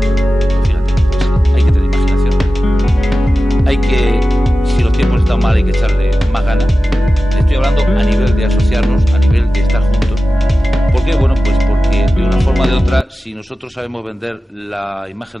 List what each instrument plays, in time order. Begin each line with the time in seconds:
Already playing: sub bass F#1, ambient pad F#3 C#4 F#4 G#4 C#5, clean electric guitar A3
0.02 open hi-hat, claves
0.17 closed hi-hat, claves
0.41 closed hi-hat
0.50 open hi-hat
0.65 kick, closed hi-hat
0.88 closed hi-hat
0.97 kick, open hi-hat
1.12 closed hi-hat
1.21 snare
1.36 kick
1.45 sub bass C#2, open hi-hat
1.60 closed hi-hat
1.69 sub bass F#1, ambient pad B4, kick
1.93 open hi-hat, claves
2.08 closed hi-hat, claves
2.31 closed hi-hat
2.40 kick, snare, open hi-hat
2.55 closed hi-hat
2.63 clean electric guitar G#3
2.79 closed hi-hat
2.84 clean electric guitar B3
2.88 kick, open hi-hat
2.98 clean electric guitar C#4
3.03 closed hi-hat, claves
3.12 snare
3.27 kick, claves
3.36 open hi-hat
3.51 closed hi-hat
3.59 sub bass F#1, kick
3.83 open hi-hat, claves
3.98 closed hi-hat, claves
4.07 clean electric guitar B3
4.22 closed hi-hat
4.31 open hi-hat
4.46 kick, closed hi-hat
4.70 closed hi-hat
4.78 sub bass G#1, kick, open hi-hat
4.94 closed hi-hat
5.02 clean electric guitar F#3, snare
5.17 kick
5.26 open hi-hat
5.41 closed hi-hat
5.50 sub bass F#1, ambient pad G#3 D4 E4 D5, kick
5.74 open hi-hat, claves
5.89 closed hi-hat, claves
6.13 closed hi-hat
6.21 kick, snare, open hi-hat
6.37 closed hi-hat
6.60 closed hi-hat
6.69 kick, open hi-hat
6.84 closed hi-hat, claves
6.92 snare
7.08 kick, claves
7.16 open hi-hat
7.31 closed hi-hat
7.40 sub bass F#1, kick
7.64 open hi-hat, claves
7.79 closed hi-hat, claves
7.88 clean electric guitar G#3
8.03 closed hi-hat
8.12 open hi-hat
8.27 kick, closed hi-hat
8.51 closed hi-hat
8.59 kick, open hi-hat
8.75 closed hi-hat
8.83 snare
8.98 kick
9.07 sub bass C#2, open hi-hat
9.22 closed hi-hat
9.30 sub bass F#1, ambient pad G#3 C#4 E4 C#5 E5, kick
9.55 open hi-hat, claves
9.70 closed hi-hat, claves
9.94 closed hi-hat
10.02 kick, snare, open hi-hat
10.17 closed hi-hat
10.41 closed hi-hat
10.49 kick, open hi-hat
10.65 closed hi-hat, claves
10.73 snare
10.89 kick, claves
10.97 open hi-hat
11.12 closed hi-hat
11.21 sub bass F#1, ambient pad B4, kick
11.36 closed hi-hat
11.45 open hi-hat, claves
11.60 closed hi-hat, claves
11.84 closed hi-hat
11.93 open hi-hat
12.08 kick, closed hi-hat
12.16 clean electric guitar F#3
12.32 clean electric guitar B3, closed hi-hat
12.40 kick, open hi-hat
12.50 clean electric guitar C#4
12.56 closed hi-hat, claves
12.64 snare
12.79 kick, closed hi-hat
12.88 sub bass C#2, open hi-hat